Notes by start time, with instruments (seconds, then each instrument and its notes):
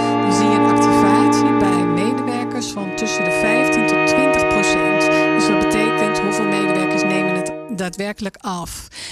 Already playing: cello A#2, viola D4, violin G#4 F5
2.81 cello D#3, viola D#4, violin F#4 D#5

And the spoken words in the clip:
dan zie je een activatie bij medewerkers van tussen de 15 tot 20 procent. Dus dat betekent hoeveel medewerkers nemen het daadwerkelijk af. Af.